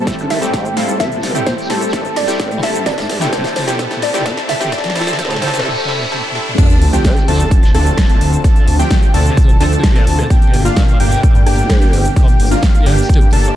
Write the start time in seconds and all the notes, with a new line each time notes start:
Already playing: A2 G3 C4 E4 A4, riser
0.06 A2 G3 A3 C4 E4 A4, kick, snare, closed hi-hat, shaker
0.19 closed hi-hat, shaker
0.30 E5, snare, open hi-hat
0.41 A2 G3 A3 C4 E4 G4 A4 G5, closed hi-hat, shaker
0.54 kick, snare, closed hi-hat, shaker
0.65 closed hi-hat, shaker
0.77 G3 A3 C4 E4 A4 F5 A5, snare, open hi-hat
0.88 closed hi-hat, shaker
1.00 A2 G3 A3 C4 E4 G4 A4 E5 A5, kick, snare, closed hi-hat, shaker
1.12 closed hi-hat, shaker
1.23 snare, open hi-hat
1.34 A2 G3 A3 C4 E4 G4 A4 G5, closed hi-hat, shaker
1.46 C5, kick, snare, closed hi-hat, shaker
1.58 closed hi-hat, shaker
1.70 G3 A3 C4 E4 A4 C5 A5, snare, open hi-hat
1.81 closed hi-hat, shaker
1.93 A2 G3 A3 C4 E4 A4 A5, kick, snare, closed hi-hat, shaker
2.05 closed hi-hat, shaker
2.16 D5, snare, open hi-hat
2.27 A2 G3 A3 C4 E4 G4 A4 G5, closed hi-hat, shaker
2.40 kick, snare, closed hi-hat, shaker
2.51 closed hi-hat, shaker
2.63 G3 A3 C4 E4 A4 E5 A5, snare, open hi-hat
2.75 closed hi-hat, shaker
2.86 A2 F3 G3 A3 C4 E4 A4 D5 A5, kick, snare, closed hi-hat, shaker
2.98 snare, closed hi-hat, shaker
3.09 snare, open hi-hat
3.20 A2 G3 A3 C4 E4 G4 A4 G5, snare, shaker
3.32 A2 G3 A3 C4 E4 A4 C5 A5, kick, snare, closed hi-hat, shaker
3.44 snare, closed hi-hat, shaker
3.56 C5, snare, open hi-hat
3.66 A2 G3 A3 C4 E4 G4 A4 G5, snare, shaker
3.78 A2 G3 A3 C4 E4 A4 A5, kick, snare, closed hi-hat, shaker
3.91 snare, closed hi-hat, shaker
4.02 D5, snare, open hi-hat
4.13 A2 G3 A3 C4 E4 G4 A4 G5, snare, closed hi-hat, shaker
4.25 A2 G3 A3 C4 E4 A4 A5, kick, snare, closed hi-hat, shaker
4.37 snare, closed hi-hat, shaker
4.49 E5, snare, open hi-hat
4.59 A2 G3 A3 C4 E4 G4 A4 G5, snare, shaker
4.72 A2 G3 A3 C4 E4 A4 D5 A5, kick, snare, closed hi-hat, shaker
4.78 snare
4.84 snare, closed hi-hat, shaker
4.90 snare
4.95 A2 G3 A3 C4 E4 A4 A5, snare, open hi-hat
5.01 snare
5.07 snare, closed hi-hat, shaker
5.13 snare
5.18 A2 G3 A3 C4 E4 A4 C5 A5, kick, snare, closed hi-hat, shaker
5.25 snare
5.30 snare, closed hi-hat, shaker
5.36 snare
5.41 A2 G3 A3 C4 E4 A4 C5 A5, snare, open hi-hat
5.48 snare
5.54 snare, closed hi-hat, shaker
5.59 snare
5.65 G3 A3 C4 E4 A4
5.88 G3 A3 C4 E4 A4
6.12 G3 A3 C4 E4 A4
6.35 G3 A3 C4 E4 A4
6.58 D3 F3 A3 C4 D4 F4 A4 A5, kick, closed hi-hat, crash, sub drop, shaker
6.70 closed hi-hat, shaker
6.81 D2, open hi-hat
6.93 F3 A3 C4 D4 G4 G5, closed hi-hat, shaker
7.05 kick, snare, closed hi-hat, shaker
7.17 closed hi-hat, shaker
7.28 D2 F3 A3 C4 D4 A4 A5, open hi-hat
7.40 closed hi-hat, shaker
7.51 kick, closed hi-hat, shaker
7.63 D1, closed hi-hat, shaker
7.75 D2 F3 A3 C4 D4 A4 A5, cross-stick, open hi-hat
7.86 closed hi-hat, shaker
7.98 kick, snare, closed hi-hat, shaker
8.09 F3 A3 C4 D4 A4 A5, closed hi-hat, shaker
8.21 D2, open hi-hat
8.33 closed hi-hat, shaker
8.44 F3 A3 C4 D4 A4 A5, kick, closed hi-hat, shaker
8.56 closed hi-hat, shaker
8.68 D2, open hi-hat
8.79 F3 A3 C4 D4 G4 G5, closed hi-hat, shaker
8.91 kick, snare, closed hi-hat, shaker
9.03 closed hi-hat, shaker
9.14 D2 F3 A3 C4 D4 A4 A5, open hi-hat
9.26 closed hi-hat, shaker
9.37 kick, closed hi-hat, shaker
9.49 D1, closed hi-hat, shaker
9.61 D2 F3 A3 C4 D4 A4 A5, open hi-hat
9.72 closed hi-hat, shaker
9.83 kick, snare, closed hi-hat, shaker
9.95 F3 A3 C4 D4 A4 A5, closed hi-hat, shaker
10.07 D2, open hi-hat
10.19 cross-stick, closed hi-hat, shaker
10.30 A#3 D4 G4 G5, kick, closed hi-hat, shaker
10.42 closed hi-hat, shaker
10.54 G1, open hi-hat
10.65 A#3 D4 F4 F5, closed hi-hat, shaker
10.77 kick, snare, closed hi-hat, shaker
10.88 closed hi-hat, shaker
11.00 G1 A#3 D4 G4 G5, open hi-hat
11.12 closed hi-hat, shaker
11.23 kick, closed hi-hat, shaker
11.35 G2, closed hi-hat, shaker
11.47 G1 A#3 D4 G4 G5, cross-stick, open hi-hat
11.58 closed hi-hat, shaker
11.70 kick, snare, closed hi-hat, shaker
11.81 A#3 D4 G4 G5, closed hi-hat, shaker
11.93 G1, open hi-hat
12.05 closed hi-hat, shaker
12.16 A#3 D4 G4 G5, kick, closed hi-hat, shaker
12.28 closed hi-hat, shaker
12.40 G1, open hi-hat
12.51 A#3 D4 F4 F5, closed hi-hat, shaker
12.63 kick, snare, closed hi-hat, shaker
12.75 closed hi-hat, shaker
12.86 G1 A#3 D4 G4 G5, open hi-hat
12.98 closed hi-hat, shaker
13.09 kick, closed hi-hat, shaker
13.21 G2, closed hi-hat, shaker
13.33 G1 A#3 D4 A4 A5, open hi-hat
13.44 closed hi-hat, shaker